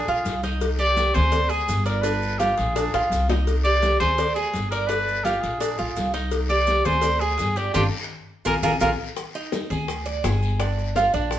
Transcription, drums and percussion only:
0.07 high conga, maracas
0.25 cowbell, high conga, short guiro, maracas
0.43 cowbell, high conga, short guiro, maracas
0.61 cowbell, high conga, long guiro, maracas
0.79 high conga, maracas
0.97 cowbell, high conga, short guiro, maracas
1.15 cowbell, high conga, low conga, short guiro, maracas
1.32 cowbell, high conga, low conga, long guiro, maracas
1.50 high conga, maracas
1.68 cowbell, high conga, short guiro, maracas
1.86 cowbell, high conga, short guiro, maracas
2.03 cowbell, long guiro, maracas
2.22 high conga, maracas
2.40 cowbell, high conga, short guiro, maracas
2.58 cowbell, high conga, short guiro, maracas
2.75 cowbell, high conga, long guiro, maracas
2.93 high bongo, high conga, maracas
3.10 cowbell, high conga, short guiro, maracas
3.28 cowbell, low bongo, high conga, short guiro, maracas
3.47 cowbell, high conga, long guiro, maracas
3.65 high conga, maracas
3.82 cowbell, high conga, short guiro, maracas
4.00 cowbell, high conga, low conga, short guiro, maracas
4.18 cowbell, high conga, low conga, long guiro, maracas
4.36 high conga, maracas
4.53 cowbell, high conga, short guiro, maracas
4.71 cowbell, high conga, short guiro, maracas
4.89 cowbell, high conga, long guiro, maracas
5.07 high conga, maracas
5.25 cowbell, high conga, short guiro, maracas
5.43 cowbell, high conga, short guiro, maracas
5.61 cowbell, high conga, long guiro, maracas
5.79 high conga, maracas
5.96 cowbell, high conga, short guiro, maracas
6.14 cowbell, short guiro, maracas
6.31 cowbell, high conga, long guiro, maracas
6.49 high conga, maracas
6.67 cowbell, high conga, short guiro, maracas
6.85 cowbell, high conga, low conga, short guiro, maracas
7.02 cowbell, high conga, low conga, long guiro, maracas
7.21 maracas
7.38 cowbell, high conga, short guiro, maracas
7.56 cowbell, high conga, short guiro, maracas
7.74 cowbell, low conga, long guiro, maracas
8.45 cowbell, low conga, long guiro, maracas
8.63 cowbell, low conga, long guiro, maracas
8.80 cowbell, low conga, long guiro, maracas
9.17 high bongo, high conga, long guiro, maracas
9.35 high conga, maracas
9.52 high bongo, high conga, short guiro, maracas
9.70 high conga, low conga, short guiro, maracas
9.88 high bongo, long guiro, maracas
10.06 high conga, maracas
10.24 high bongo, low bongo, high conga, short guiro, maracas
10.42 high conga, short guiro, maracas
10.60 high bongo, high conga, long guiro, maracas
10.78 high bongo, high conga, maracas
10.96 high bongo, high conga, short guiro, maracas
11.13 high bongo, high conga, short guiro, maracas
11.31 high bongo, high conga, long guiro, maracas

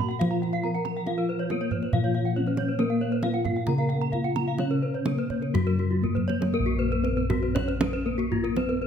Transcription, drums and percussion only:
0.11 kendang slap
0.21 kendang low
0.43 kendang slap
0.63 kendang slap
0.75 kendang slap
0.85 kendang high
1.06 kendang high
1.50 kendang slap, kendang high
1.71 kendang low
1.82 kendang slap
1.93 kendang low
2.14 kendang slap
2.36 kendang slap
2.46 kendang slap
2.57 kendang high
2.79 kendang high
3.23 kendang slap, kendang high
3.45 kendang high, kendang low
3.56 kendang slap
3.67 kendang low
3.90 kendang slap
4.13 kendang slap, kendang low
4.25 kendang slap
4.36 kendang high
4.58 kendang high
5.06 kendang slap, kendang high
5.18 kendang slap
5.30 kendang low
5.42 kendang slap
5.55 kendang slap, kendang low
5.67 kendang slap
5.79 kendang slap
6.04 kendang low
6.17 kendang low
6.29 kendang high
6.42 kendang high
7.04 kendang slap
7.30 kendang slap, kendang high, kendang low
7.43 kendang slap
7.56 kendang high, kendang low
7.68 kendang slap
7.81 kendang slap, kendang high
8.19 kendang slap
8.32 kendang low
8.44 kendang slap
8.56 kendang high

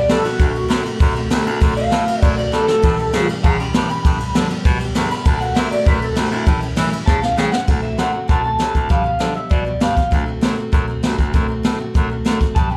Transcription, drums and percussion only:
0.09 snare, ride
0.25 ride
0.39 kick, ride
0.55 ride
0.70 snare, ride
0.85 ride
1.00 kick, ride
1.16 ride
1.31 snare, ride
1.47 ride
1.62 kick, ride
1.77 ride
1.92 snare, ride
2.07 ride
2.22 kick, ride
2.38 ride
2.53 snare
2.68 snare
2.83 kick, ride
2.99 ride
3.14 snare, ride
3.29 ride
3.44 kick, ride
3.60 ride
3.74 snare, ride
3.90 ride
4.05 kick, ride
4.20 ride
4.35 snare, ride
4.50 ride
4.65 kick, ride
4.80 ride
4.95 snare, ride
5.11 ride
5.25 kick, ride
5.41 ride
5.56 snare, ride
5.72 ride
5.86 kick, ride
6.02 ride
6.16 snare, ride
6.32 ride
6.46 kick, ride
6.62 ride
6.77 snare, ride
6.93 ride
7.07 kick, snare
7.23 snare
7.38 snare
7.53 snare
7.68 kick, crash
7.99 snare, closed hi-hat
8.29 kick, closed hi-hat
8.60 snare, closed hi-hat
8.75 kick, closed hi-hat
8.90 kick, closed hi-hat
9.20 snare, closed hi-hat
9.51 kick, closed hi-hat
9.81 snare, closed hi-hat
9.97 kick, closed hi-hat
10.12 kick, closed hi-hat
10.42 snare, closed hi-hat
10.73 kick, closed hi-hat
11.03 snare, closed hi-hat
11.19 kick, closed hi-hat
11.34 kick, closed hi-hat
11.65 snare, closed hi-hat
11.95 kick, closed hi-hat
12.26 snare, closed hi-hat
12.41 kick, closed hi-hat
12.56 kick, closed hi-hat

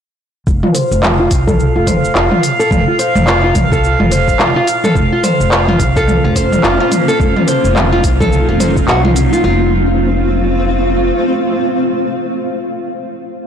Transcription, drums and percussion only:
0.47 kick, cabasa
0.63 mid tom
0.75 open hi-hat, cabasa
0.92 cabasa
1.03 clap, mid tom, cabasa
1.31 kick, open hi-hat, cabasa
1.48 kick, mid tom, cabasa
1.60 cabasa
1.87 kick, mid tom, open hi-hat, cabasa
2.05 cabasa
2.15 clap, cabasa
2.32 mid tom
2.43 open hi-hat, cabasa
2.60 cabasa
2.71 kick, mid tom, cabasa
2.99 open hi-hat, cabasa
3.16 mid tom, cabasa
3.27 clap, cabasa
3.55 kick, mid tom, open hi-hat, cabasa
3.72 kick, cabasa
3.84 cabasa
4.00 mid tom
4.12 open hi-hat, cabasa
4.28 kick, cabasa
4.40 clap, mid tom, cabasa
4.67 open hi-hat, cabasa
4.84 mid tom, cabasa
4.95 kick, cabasa
5.24 mid tom, open hi-hat, cabasa
5.41 cabasa
5.52 clap, cabasa
5.68 mid tom
5.80 kick, open hi-hat, cabasa
5.96 kick, cabasa
6.08 mid tom, cabasa
6.36 kick, open hi-hat, cabasa
6.52 mid tom, cabasa
6.64 clap, cabasa
6.92 mid tom, open hi-hat, cabasa
7.09 cabasa
7.20 kick, cabasa
7.37 mid tom
7.48 open hi-hat, cabasa
7.65 cabasa
7.76 clap, mid tom, cabasa
8.04 kick, open hi-hat, cabasa
8.20 kick, mid tom, cabasa
8.33 cabasa
8.60 mid tom, open hi-hat, cabasa
8.77 kick, cabasa
8.88 clap, cabasa
9.05 mid tom
9.16 open hi-hat, cabasa
9.33 cabasa

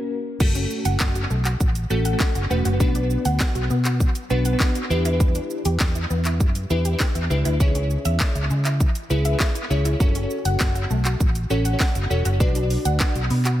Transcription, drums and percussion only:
0.40 kick, crash, shaker
0.55 closed hi-hat, shaker
0.70 shaker
0.85 closed hi-hat, shaker
1.00 kick, snare, clap, shaker
1.15 closed hi-hat, shaker
1.30 shaker
1.45 clap, closed hi-hat, shaker
1.60 kick, shaker
1.75 closed hi-hat, shaker
1.90 shaker
2.05 closed hi-hat, shaker
2.20 kick, snare, clap, shaker
2.35 closed hi-hat, shaker
2.51 shaker
2.65 closed hi-hat, shaker
2.80 kick, shaker
2.95 closed hi-hat, shaker
3.10 shaker
3.25 closed hi-hat, shaker
3.40 kick, snare, clap, shaker
3.55 closed hi-hat, shaker
3.70 shaker
3.85 clap, closed hi-hat, shaker
4.00 kick, shaker
4.15 closed hi-hat, shaker
4.30 shaker
4.45 closed hi-hat, shaker
4.60 kick, snare, clap, shaker
4.75 closed hi-hat, shaker
4.91 shaker
5.05 closed hi-hat, shaker
5.20 kick, shaker
5.35 closed hi-hat, shaker
5.50 shaker
5.65 closed hi-hat, shaker
5.80 kick, snare, clap, shaker
5.95 closed hi-hat, shaker
6.10 shaker
6.25 clap, closed hi-hat, shaker
6.40 kick, shaker
6.55 closed hi-hat, shaker
6.70 shaker
6.85 closed hi-hat, shaker
7.00 kick, snare, clap, shaker
7.15 closed hi-hat, shaker
7.31 shaker
7.45 closed hi-hat, shaker
7.60 kick, shaker
7.75 closed hi-hat, shaker
7.90 shaker
8.05 closed hi-hat, shaker
8.20 kick, snare, clap, shaker
8.35 closed hi-hat, shaker
8.50 shaker
8.65 clap, closed hi-hat, shaker
8.80 kick, shaker
8.95 closed hi-hat, shaker
9.10 shaker
9.25 closed hi-hat, shaker
9.40 kick, snare, clap, shaker
9.55 closed hi-hat, shaker
9.71 shaker
9.85 closed hi-hat, shaker
10.00 kick, shaker
10.15 closed hi-hat, shaker
10.30 shaker
10.45 closed hi-hat, shaker
10.60 kick, snare, clap, shaker
10.75 closed hi-hat, shaker
10.90 shaker
11.05 clap, closed hi-hat, shaker
11.20 kick, shaker
11.35 closed hi-hat, shaker
11.50 shaker
11.65 closed hi-hat, shaker
11.80 kick, snare, clap, shaker
11.95 closed hi-hat, shaker
12.11 shaker
12.25 closed hi-hat, shaker
12.40 kick, shaker
12.55 closed hi-hat, shaker
12.70 open hi-hat, shaker
12.85 closed hi-hat, shaker
13.00 kick, snare, clap, shaker
13.15 closed hi-hat, shaker
13.30 open hi-hat, shaker
13.45 clap, closed hi-hat, shaker

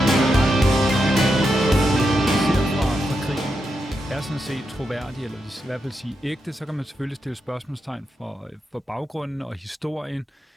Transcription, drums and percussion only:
0.07 snare, crash
0.34 kick, crash
0.62 kick, crash
0.89 crash
1.16 snare, crash
1.44 crash
1.59 snare
1.72 kick, crash
2.00 crash
2.27 snare, crash
2.54 kick, crash
2.82 kick, crash
3.10 crash
3.37 snare, crash
3.64 crash
3.78 snare
3.91 kick, crash
4.05 snare
4.19 crash
4.46 snare, crash
4.73 kick, crash
5.01 kick, crash
5.29 crash
5.56 snare, crash
5.84 crash
6.12 kick, crash
6.26 snare
6.39 crash
6.67 snare, crash
6.94 kick, crash
7.22 kick, crash
7.50 crash
7.77 snare, crash
8.05 crash

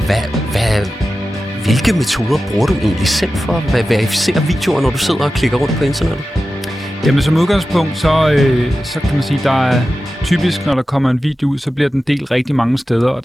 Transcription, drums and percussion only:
0.01 kick, closed hi-hat
0.33 snare, closed hi-hat
0.67 kick, closed hi-hat
1.01 kick, closed hi-hat
1.34 closed hi-hat
1.68 snare, closed hi-hat
1.84 kick
2.01 closed hi-hat
2.34 closed hi-hat
2.68 kick, closed hi-hat
2.85 snare
3.02 snare
3.34 mid tom
3.51 floor tom
3.68 kick, closed hi-hat
4.01 snare, closed hi-hat
4.35 snare, closed hi-hat
4.52 kick
4.68 closed hi-hat
4.85 kick
5.02 closed hi-hat
5.35 kick, closed hi-hat
5.68 snare, closed hi-hat
6.02 kick, closed hi-hat
6.36 kick, closed hi-hat
6.70 closed hi-hat
7.03 snare, closed hi-hat
7.20 kick
7.37 closed hi-hat
7.53 kick
7.70 closed hi-hat
8.03 kick, closed hi-hat
8.22 snare
8.37 snare, closed hi-hat
8.70 kick, closed hi-hat
9.04 kick, closed hi-hat
9.38 closed hi-hat
9.72 snare, closed hi-hat
9.88 kick
10.06 closed hi-hat
10.21 kick
10.39 closed hi-hat

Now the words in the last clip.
Hvad, hvad, hvilke metoder bruger du egentlig selv for at verificere videoer, når du sidder og klikker rundt på internettet? Jamen som udgangspunkt, så, øh, så kan man sige, der er typisk, når der kommer en video ud, så bliver den delt rigtig mange steder, og